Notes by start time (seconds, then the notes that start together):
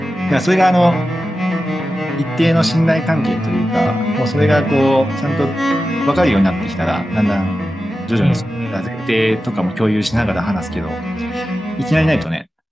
0.01 A#3
0.15 F#3
0.30 E3
0.45 D#3
0.60 C#3
0.76 B2
0.93 D#3
1.07 E3
1.23 G#3
1.35 F#3
1.52 E3
1.65 D#3
1.79 C#3
1.94 D#3
2.09 C#3
2.24 B2
2.38 A#2
2.52 A2
2.69 B2
2.83 G#3
2.98 B3
3.11 A2
3.25 B3
3.40 A2
3.54 A3
3.70 B3
3.85 A2
4.01 G#3
4.16 B3
4.33 G#2
4.50 E3
4.67 A#3
4.80 C#4
4.96 G#2
5.10 C#4
5.24 E3
5.40 B3
5.56 C#4
5.71 E3
5.86 A#3
6.01 C#4
6.16 E2
6.32 E3
6.47 F#3
6.62 A#3
6.77 F2
6.94 F3
7.09 A#3
7.26 C#4
7.41 F#2
7.59 E3
7.75 G#3
7.93 B3
8.10 B2
8.29 D#3
8.47 A#3
8.66 C#4
8.82 B2
8.98 C#4
9.15 D#3
9.31 B3
9.48 G#3
9.64 E3
9.79 D#3
9.97 C#3
10.11 D#2
10.27 F#3
10.43 G#3
10.59 B3
10.71 D#2
10.87 B3
11.03 F#3
11.17 A#3
11.31 B3
11.47 F#3
11.62 G#3
11.80 B3
11.97 E2
12.14 E3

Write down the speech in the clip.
らそれがあの、一定の信頼関係というか、もうそれがこう、ちゃんとわかるようになってきたら、だんだん徐々にうんうん。前提とかも共有しながら話すけど、いきなりないとね、